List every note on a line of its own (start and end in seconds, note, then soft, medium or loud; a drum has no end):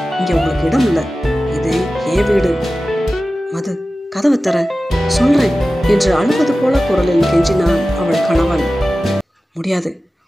0.00 0.54 D3 medium
0.00 0.77 A3 medium
0.00 0.32 D4 medium
0.00 0.10 A4 medium
0.00 0.12 G5 medium
0.08 0.20 D3 medium
0.08 0.21 A3 medium
0.08 0.20 D4 medium
0.08 0.17 F#4 medium
0.12 0.34 F#5 medium
0.19 0.44 A3 soft
0.19 0.43 D4 soft
0.19 0.41 F#4 soft
0.32 1.05 D2 medium
0.32 1.00 D4 medium
0.32 0.99 F#5 medium
0.32 kick medium
0.32 open hi-hat soft
0.42 0.53 A3 soft
0.42 0.54 D4 soft
0.42 0.54 F#4 soft
0.53 0.75 D3 soft
0.53 0.76 A3 medium
0.53 0.76 D4 medium
0.53 0.77 F#4 medium
0.53 kick medium
0.76 0.99 D3 medium
0.76 1.00 A3 medium
0.76 1.01 D4 medium
0.76 1.01 F#4 medium
0.76 snare loud
0.76 open hi-hat soft
1.00 1.12 D3 medium
1.00 1.12 A3 medium
1.00 1.13 D4 medium
1.00 1.11 F#4 medium
1.12 1.23 A3 soft
1.12 1.24 D4 soft
1.12 1.24 F#4 soft
1.23 1.96 C2 medium
1.23 1.68 C3 medium
1.23 1.69 E3 medium
1.23 1.69 A3 medium
1.23 1.69 B3 medium
1.23 1.70 E4 medium
1.23 1.95 A4 medium
1.23 kick loud
1.23 open hi-hat soft
1.47 2.61 A3 medium
1.69 1.81 C3 medium
1.69 1.81 E3 medium
1.69 1.81 A3 medium
1.69 1.82 B3 medium
1.69 1.80 E4 medium
1.69 snare medium
1.69 open hi-hat soft
1.81 1.94 A3 soft
1.81 1.93 B3 soft
1.81 1.93 E4 soft
1.92 2.05 E3 medium
1.92 2.05 A3 medium
1.92 2.05 B3 medium
1.92 3.07 E4 medium
1.92 2.17 C5 medium
1.97 2.03 E4 medium
2.05 2.29 A3 soft
2.05 2.28 B3 soft
2.05 2.26 E4 soft
2.15 2.88 C2 medium
2.15 2.84 B3 medium
2.15 2.87 B4 medium
2.15 kick medium
2.15 open hi-hat soft
2.27 2.38 A3 soft
2.27 2.40 B3 soft
2.27 2.38 E4 soft
2.38 2.59 E3 soft
2.38 2.60 A3 medium
2.38 2.61 B3 medium
2.38 2.61 E4 medium
2.38 kick medium
2.60 2.84 C3 medium
2.60 2.82 E3 medium
2.60 2.83 A3 medium
2.60 2.84 B3 medium
2.60 2.84 E4 medium
2.60 snare medium
2.60 open hi-hat soft
2.83 2.95 E3 soft
2.83 2.96 A3 soft
2.83 2.95 B3 medium
2.83 2.93 E4 medium
2.88 3.10 A4 medium
2.94 3.08 A3 soft
2.94 3.07 B3 soft
2.94 3.06 E4 soft
3.07 kick medium
3.07 crash medium
3.13 4.44 G4 medium
4.47 4.70 E5 medium
4.70 4.92 C5 medium
4.90 5.36 E2 medium
4.90 5.28 E2 medium
4.90 5.37 B2 medium
4.90 5.37 E3 medium
4.90 5.38 G3 medium
4.90 5.39 B3 medium
4.90 5.39 G4 medium
4.90 5.15 B4 medium
4.90 kick loud
4.90 crash medium
5.14 5.62 D5 medium
5.14 kick medium
5.14 open hi-hat soft
5.37 5.74 B1 medium
5.37 5.49 E2 medium
5.37 5.49 B2 medium
5.37 5.49 E3 medium
5.37 5.49 G3 medium
5.37 5.49 B3 medium
5.37 5.47 G4 medium
5.37 snare medium
5.37 open hi-hat medium
5.48 5.59 E3 soft
5.48 5.60 G3 soft
5.48 5.61 B3 medium
5.48 5.60 G4 soft
5.60 5.94 E3 medium
5.60 5.95 G3 medium
5.60 5.95 B3 medium
5.60 5.94 G4 medium
5.60 5.84 C5 medium
5.60 kick medium
5.60 open hi-hat medium
5.83 6.73 E2 medium
5.83 6.73 B2 medium
5.83 6.75 E3 medium
5.83 6.74 E3 medium
5.83 6.76 G3 medium
5.83 6.74 B3 medium
5.83 6.77 G4 medium
5.83 6.28 B4 medium
5.83 kick loud
5.83 open hi-hat medium
5.95 6.05 E3 soft
5.95 6.06 G3 soft
5.95 6.07 B3 soft
5.95 6.06 G4 soft
6.06 6.29 E3 soft
6.06 6.29 G3 medium
6.06 6.30 B3 medium
6.06 6.30 G4 medium
6.06 kick medium
6.06 open hi-hat soft
6.29 6.52 E2 medium
6.29 6.52 B2 medium
6.29 6.52 E3 medium
6.29 6.52 G3 medium
6.29 6.53 B3 medium
6.29 6.53 G4 medium
6.29 6.76 B4 medium
6.29 snare loud
6.29 open hi-hat medium
6.52 6.64 E3 medium
6.52 6.64 G3 medium
6.52 6.65 B3 medium
6.52 6.64 G4 medium
6.52 open hi-hat soft
6.65 6.77 E3 soft
6.65 6.76 G3 soft
6.65 6.76 B3 soft
6.65 6.75 G4 soft
6.75 7.11 G2 medium
6.75 7.20 G2 medium
6.75 7.21 D3 medium
6.75 7.21 G3 medium
6.75 7.21 B3 medium
6.75 7.22 D4 medium
6.75 7.22 G4 medium
6.75 7.22 D5 medium
6.75 kick loud
6.75 open hi-hat medium
6.98 kick medium
6.98 open hi-hat soft
7.20 7.57 D2 medium
7.20 7.32 G2 medium
7.20 7.33 D3 medium
7.20 7.32 G3 medium
7.20 7.33 B3 medium
7.20 7.33 D4 medium
7.20 7.32 G4 medium
7.20 7.69 E5 medium
7.20 snare medium
7.20 open hi-hat medium
7.33 7.43 G3 soft
7.33 7.44 B3 soft
7.33 7.45 D4 soft
7.33 7.44 G4 medium
7.43 7.78 G3 medium
7.43 7.79 B3 medium
7.43 7.78 D4 medium
7.43 kick medium
7.43 open hi-hat soft
7.47 7.77 G4 medium
7.66 8.34 G2 medium
7.66 8.34 D3 medium
7.66 8.21 G3 medium
7.66 8.35 G3 medium
7.66 8.35 B3 medium
7.66 8.35 D4 medium
7.66 8.37 G4 medium
7.66 8.15 D5 medium
7.66 kick loud
7.66 open hi-hat medium
7.79 7.88 G3 soft
7.79 7.90 B3 soft
7.79 7.90 D4 soft
7.79 7.90 G4 soft
7.89 8.12 G3 medium
7.89 8.13 B3 medium
7.89 8.13 D4 medium
7.89 8.13 G4 medium
7.89 kick medium
7.89 open hi-hat soft
8.12 8.36 G2 medium
8.12 8.36 D3 medium
8.12 8.34 G3 medium
8.12 8.36 B3 medium
8.12 8.36 D4 medium
8.12 8.36 E5 medium
8.12 snare loud
8.12 open hi-hat medium
8.16 8.36 G4 medium
8.34 8.90 C2 medium
8.34 9.21 C3 medium
8.34 8.46 E3 medium
8.34 8.47 G3 medium
8.34 8.46 E4 medium
8.34 8.44 G4 medium
8.34 8.58 C5 medium
8.34 kick loud
8.34 open hi-hat medium
8.45 8.58 G3 soft
8.45 8.58 E4 soft
8.45 8.57 G4 medium
8.58 9.02 C3 medium
8.58 9.03 E3 medium
8.58 9.04 G3 medium
8.58 9.04 E4 medium
8.58 9.05 G4 medium
8.58 8.80 B4 medium
8.58 open hi-hat medium
8.81 9.21 D5 medium
8.81 kick medium
8.81 open hi-hat soft
9.03 9.21 G2 medium
9.03 9.15 C3 medium
9.03 9.15 E3 medium
9.03 9.15 G3 medium
9.03 9.15 E4 medium
9.03 9.14 G4 medium
9.03 snare medium
9.03 open hi-hat soft
9.15 9.21 G3 soft
9.15 9.21 E4 soft
9.15 9.21 G4 medium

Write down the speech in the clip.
இங்கே உங்களுக்கு இடம் இல்லை இது என் வீடு? மது கதவை தர சொல்கிறேன் என்று அழுவது போல குரலில் கெஞ்சினான் அவள் கணவன். முடியாது